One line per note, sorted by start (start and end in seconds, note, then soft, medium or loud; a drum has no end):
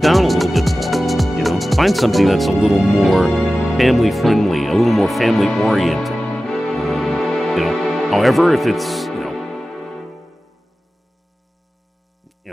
0.00 2.21 E2 medium
0.00 2.21 B2 medium
0.00 0.02 E3 medium
0.00 0.12 E3 medium
0.00 2.21 G3 medium
0.00 2.21 A3 medium
0.00 0.03 B3 medium
0.00 0.12 B3 medium
0.00 0.03 D4 medium
0.00 2.21 D4 medium
0.00 0.12 D4 medium
0.00 0.04 F#4 medium
0.00 0.12 F#4 medium
0.00 0.04 G4 medium
0.00 0.05 A4 loud
0.00 2.21 F#5 medium
0.00 shaker soft
0.04 0.13 G4 medium
0.04 0.13 A4 loud
0.13 0.79 E3 medium
0.13 0.79 B3 medium
0.13 0.79 D4 medium
0.13 0.79 F#4 medium
0.13 0.80 G4 medium
0.13 0.80 A4 loud
0.13 kick loud
0.13 shaker medium
0.30 shaker medium
0.41 cross-stick medium
0.41 shaker medium
0.56 kick medium
0.56 shaker medium
0.67 kick medium
0.67 shaker medium
0.82 shaker medium
0.92 1.78 E3 medium
0.92 1.78 B3 medium
0.92 1.78 D4 medium
0.92 1.79 F#4 medium
0.92 1.79 G4 medium
0.92 1.79 B4 medium
0.92 cross-stick medium
0.92 shaker loud
1.09 shaker medium
1.19 kick loud
1.19 shaker medium
1.46 cross-stick medium
1.46 shaker medium
1.61 shaker medium
1.72 kick medium
1.72 shaker medium
1.87 shaker soft
1.98 cross-stick medium
1.98 shaker medium
2.13 2.22 E3 medium
2.13 2.22 B3 medium
2.13 2.23 D4 medium
2.13 2.23 F#4 medium
2.13 2.23 G4 medium
2.13 2.23 B4 medium
2.13 shaker medium
2.24 4.33 D#2 medium
2.24 4.33 A#2 medium
2.24 2.89 D#3 medium
2.24 4.33 F#3 medium
2.24 4.33 G#3 medium
2.24 2.89 A#3 medium
2.24 2.90 C#4 medium
2.24 4.33 C#4 medium
2.24 2.90 F4 medium
2.24 2.90 F#4 medium
2.24 2.91 G#4 loud
2.24 4.33 F5 medium
3.03 3.88 D#3 medium
3.03 3.89 A#3 medium
3.03 3.89 C#4 medium
3.03 3.89 F4 medium
3.03 3.89 F#4 medium
3.03 3.12 G#4 medium
3.12 3.93 A#4 loud
4.23 4.33 D#3 medium
4.23 4.33 A#3 medium
4.23 4.33 C#4 medium
4.23 4.33 F4 medium
4.23 4.34 F#4 medium
4.23 4.34 G#4 loud
4.35 6.44 B2 medium
4.35 6.44 A3 medium
4.35 6.44 C#4 medium
4.35 6.44 D4 medium
4.35 6.44 E4 medium
6.46 9.95 E3 medium
6.46 9.95 B3 medium
6.46 9.95 D4 medium
6.46 9.95 F#4 medium
6.46 9.95 G4 medium
6.46 9.95 A4 medium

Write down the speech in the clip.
down a little bit more. You know, find something that's a little more family friendly, a little more family oriented. Um, you know, however, if it's, you know, you